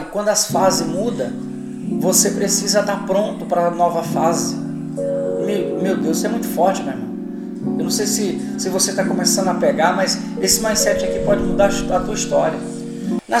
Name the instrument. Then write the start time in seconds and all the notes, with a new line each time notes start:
tine electric piano
0.49 D3 G#3 B3 C#4
0.54 F#4
1.83 F3 G#3 A#3
1.89 C#4 F4
4.05 D#3 F#3
4.09 A#3 C#4
4.14 F4
4.97 A#4 C#5
5.26 F#4 A#4
5.41 F4 G#4
5.71 D#4 F#4
5.81 F#3 G#3
5.86 A#3 C#4
5.90 F4
7.62 D3 G#3 B3 C#4
7.67 F#4
8.98 F3 G#3
9.02 A#3 C#4
9.06 F4
10.37 A#4
10.64 D#5
10.80 A#4 C#5
11.07 A#4
11.23 D#3 F#3
11.27 A#3 C#4
11.31 F4
13.03 F#3 G#3
13.07 A#3 C#4
13.11 F4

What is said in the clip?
e quando as fases mudam, você precisa estar tá pronto para a nova fase. Meu, meu Deus, isso é muito forte, meu irmão. Eu não sei se, se você está começando a pegar, mas esse mindset aqui pode mudar a tua história. Na